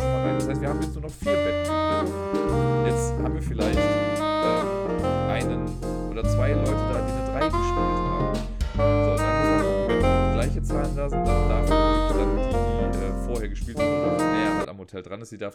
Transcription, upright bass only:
0, 0, Header, 1, 3, 480
1, 0, Start_track
1, 0, Tempo, 418118
1, 1413, Time_signature, 3, 2, 24, 8
1, 16816, End_track
2, 0, Start_track
2, 0, Title_t, "Upright bass"
2, 0, Program_c, 0, 32
2, 0, Note_on_c, 0, 36, 67
2, 1189, Note_off_c, 0, 36, 0
2, 1400, Note_on_c, 0, 41, 71
2, 2625, Note_off_c, 0, 41, 0
2, 2834, Note_on_c, 0, 36, 72
2, 4233, Note_off_c, 0, 36, 0
2, 4290, Note_on_c, 0, 32, 73
2, 5681, Note_off_c, 0, 32, 0
2, 5719, Note_on_c, 0, 29, 70
2, 7116, Note_off_c, 0, 29, 0
2, 7150, Note_on_c, 0, 32, 72
2, 8553, Note_off_c, 0, 32, 0
2, 8592, Note_on_c, 0, 29, 71
2, 9995, Note_off_c, 0, 29, 0
2, 10039, Note_on_c, 0, 32, 72
2, 11440, Note_off_c, 0, 32, 0
2, 11477, Note_on_c, 0, 29, 74
2, 12879, Note_off_c, 0, 29, 0
2, 12907, Note_on_c, 0, 29, 73
2, 14314, Note_off_c, 0, 29, 0
2, 14363, Note_on_c, 0, 29, 68
2, 15590, Note_off_c, 0, 29, 0
2, 15626, Note_on_c, 0, 39, 61
2, 15793, Note_off_c, 0, 39, 0
2, 15808, Note_on_c, 0, 29, 75
2, 16816, Note_off_c, 0, 29, 0
2, 16816, End_track
3, 0, Start_track
3, 0, Title_t, "Muted upright bass strokes"
3, 1232, Note_on_c, 9, 29, 36
3, 1347, Note_off_c, 9, 29, 0
3, 2657, Note_on_c, 9, 29, 34
3, 2772, Note_off_c, 9, 29, 0
3, 16816, End_track
0, 0, End_of_file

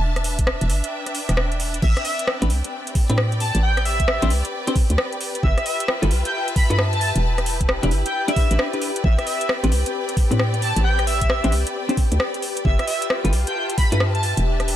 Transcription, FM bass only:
0, 0, Header, 1, 2, 480
1, 0, Start_track
1, 0, Key_signature, 0, "minor"
1, 0, Tempo, 451128
1, 21, Time_signature, 4, 2, 24, 8
1, 15700, End_track
2, 0, Start_track
2, 0, Title_t, "FM bass"
2, 0, Program_c, 0, 39
2, 0, Note_on_c, 0, 28, 102
2, 622, Note_off_c, 0, 28, 0
2, 653, Note_on_c, 0, 28, 97
2, 739, Note_on_c, 0, 31, 86
2, 755, Note_off_c, 0, 28, 0
2, 874, Note_off_c, 0, 31, 0
2, 1373, Note_on_c, 0, 28, 90
2, 1922, Note_off_c, 0, 28, 0
2, 1942, Note_on_c, 0, 33, 98
2, 2075, Note_off_c, 0, 33, 0
2, 2575, Note_on_c, 0, 33, 97
2, 2659, Note_on_c, 0, 36, 85
2, 2675, Note_off_c, 0, 33, 0
2, 2794, Note_off_c, 0, 36, 0
2, 3295, Note_on_c, 0, 45, 91
2, 3743, Note_off_c, 0, 45, 0
2, 3774, Note_on_c, 0, 33, 102
2, 4463, Note_off_c, 0, 33, 0
2, 4494, Note_on_c, 0, 33, 99
2, 4580, Note_on_c, 0, 36, 88
2, 4596, Note_off_c, 0, 33, 0
2, 4714, Note_off_c, 0, 36, 0
2, 5215, Note_on_c, 0, 38, 97
2, 5290, Note_off_c, 0, 38, 0
2, 5781, Note_on_c, 0, 31, 102
2, 5915, Note_off_c, 0, 31, 0
2, 6416, Note_on_c, 0, 31, 100
2, 6502, Note_on_c, 0, 35, 84
2, 6518, Note_off_c, 0, 31, 0
2, 6635, Note_off_c, 0, 35, 0
2, 7134, Note_on_c, 0, 43, 85
2, 7583, Note_off_c, 0, 43, 0
2, 7613, Note_on_c, 0, 28, 104
2, 8302, Note_off_c, 0, 28, 0
2, 8334, Note_on_c, 0, 28, 98
2, 8420, Note_on_c, 0, 31, 86
2, 8436, Note_off_c, 0, 28, 0
2, 8554, Note_off_c, 0, 31, 0
2, 9054, Note_on_c, 0, 33, 96
2, 9130, Note_off_c, 0, 33, 0
2, 9620, Note_on_c, 0, 33, 97
2, 9754, Note_off_c, 0, 33, 0
2, 10253, Note_on_c, 0, 33, 95
2, 10341, Note_on_c, 0, 36, 89
2, 10357, Note_off_c, 0, 33, 0
2, 10475, Note_off_c, 0, 36, 0
2, 10974, Note_on_c, 0, 45, 87
2, 11423, Note_off_c, 0, 45, 0
2, 11453, Note_on_c, 0, 33, 103
2, 12142, Note_off_c, 0, 33, 0
2, 12174, Note_on_c, 0, 33, 98
2, 12260, Note_on_c, 0, 36, 88
2, 12276, Note_off_c, 0, 33, 0
2, 12394, Note_off_c, 0, 36, 0
2, 12894, Note_on_c, 0, 38, 97
2, 12970, Note_off_c, 0, 38, 0
2, 13461, Note_on_c, 0, 31, 98
2, 13594, Note_off_c, 0, 31, 0
2, 14094, Note_on_c, 0, 31, 99
2, 14179, Note_on_c, 0, 35, 86
2, 14195, Note_off_c, 0, 31, 0
2, 14314, Note_off_c, 0, 35, 0
2, 14815, Note_on_c, 0, 43, 88
2, 15263, Note_off_c, 0, 43, 0
2, 15293, Note_on_c, 0, 28, 99
2, 15700, Note_off_c, 0, 28, 0
2, 15700, End_track
0, 0, End_of_file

